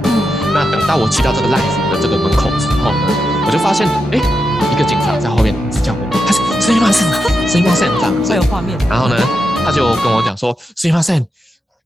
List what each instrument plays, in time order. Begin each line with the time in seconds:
Already playing: clean electric guitar G3 D4
0.03 picked electric bass G1, clean electric guitar A#4, lead electric guitar D5, snare, closed hi-hat
0.42 picked electric bass G1, clean electric guitar G4, lead electric guitar E5, closed hi-hat
0.78 picked electric bass G1, clean electric guitar G3, lead electric guitar D5, closed hi-hat
1.17 picked electric bass G1, clean electric guitar G4, lead electric guitar A#4, kick, closed hi-hat
1.56 picked electric bass G1, lead electric guitar A#4, clean electric guitar A#4, snare, closed hi-hat
1.94 picked electric bass E2, clean electric guitar G4, lead electric guitar D5, closed hi-hat
2.32 picked electric bass D2, clean electric guitar D3, kick, closed hi-hat
2.70 picked electric bass D2, clean electric guitar D4, kick, closed hi-hat
2.89 lead electric guitar B4
3.08 picked electric bass D2, clean electric guitar A4, snare, closed hi-hat
3.43 lead electric guitar A4, closed hi-hat
3.47 picked electric bass A1, clean electric guitar F4
3.82 picked electric bass D2, clean electric guitar D3, lead electric guitar A4, closed hi-hat
4.19 lead electric guitar B4, closed hi-hat
4.23 picked electric bass D2, clean electric guitar F4, kick
4.60 picked electric bass D2, lead electric guitar A4, clean electric guitar A4, snare, closed hi-hat
5.00 clean electric guitar F4, closed hi-hat
5.37 picked electric bass B1, clean electric guitar B2, kick, closed hi-hat
5.75 picked electric bass B1, clean electric guitar B3, kick, closed hi-hat
6.12 picked electric bass B1, clean electric guitar B4, lead electric guitar C#5, snare, closed hi-hat
6.51 picked electric bass B1, clean electric guitar D#4, lead electric guitar D#5, closed hi-hat
6.70 lead electric guitar C#5
6.88 picked electric bass B1, clean electric guitar F#3, lead electric guitar D#5, closed hi-hat
7.28 picked electric bass B1, clean electric guitar D#4, kick, closed hi-hat
7.65 picked electric bass B1, clean electric guitar B4, snare, closed hi-hat
7.86 snare
8.04 picked electric bass B1, clean electric guitar D#4, closed hi-hat
8.41 picked electric bass A#1, clean electric guitar A#2, kick, closed hi-hat
8.80 picked electric bass A#1, clean electric guitar C#4, kick, closed hi-hat
9.17 picked electric bass A#1, clean electric guitar A#4, lead electric guitar C#5, snare, closed hi-hat
9.56 picked electric bass F1, clean electric guitar F4, lead electric guitar D#5, closed hi-hat
9.93 picked electric bass A#1, clean electric guitar A#3, closed hi-hat
9.98 lead electric guitar C#5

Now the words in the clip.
嗯，那等到我骑到这个 life 的这个门口之后呢，我就发现，哎，一个警察在后面一直叫我，他是“すみません，すみません”这样子， 好有画面哦。然后呢，他就跟我讲说“すみません”。